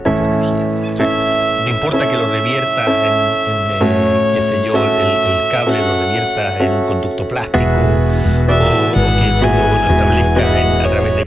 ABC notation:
X:1
M:4/4
L:1/16
Q:1/4=64
K:Emix
V:1 name="Violin"
z4 e4 e8 | c4 e4 f4 z4 | z4 e2 f2 g4 f2 c2 |]
V:2 name="Grand piano"
[CEAe]4 [CEAe]4 [CEAe]4 [CEAe]4 | [CFAe]4 [CFAe]4 [CFAe]4 [CFAe]4 | [B,FGe]4 [B,FGd]4 [B,FGe]2 [B,FGe]2 [B,FG^de]4 |]
V:3 name="Grand piano" clef=bass
[A,,E,]16 | [A,,A,]16 | B,,6 z8 z2 |]
V:4 name="String section"
z16 | z16 | [E,EFGB]16 |]
V:5 name="Fretless electric bass" clef=bass
z16 | z16 | E,,,3 E,,,2 z G,,,4 E,,,6 |]